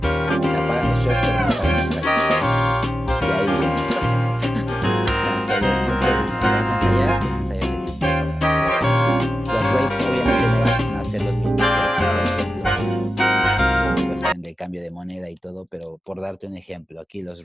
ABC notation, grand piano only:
X:1
M:4/4
L:1/8
Q:"Swing" 1/4=151
K:Ebmix
V:1 name="Grand piano"
z [G,CDF] z6 | [G,CDF] z6 z | z [G,CDF] z6 | [_G,B,CF] z6 z |
z2 [_G,B,CF] z4 z | z4 z [G,CDF] z2 | z3 [G,CDF] z4 | z [A,C=DG] z6 |
[_G,B,CF] z4 [G,B,CA] z2 |]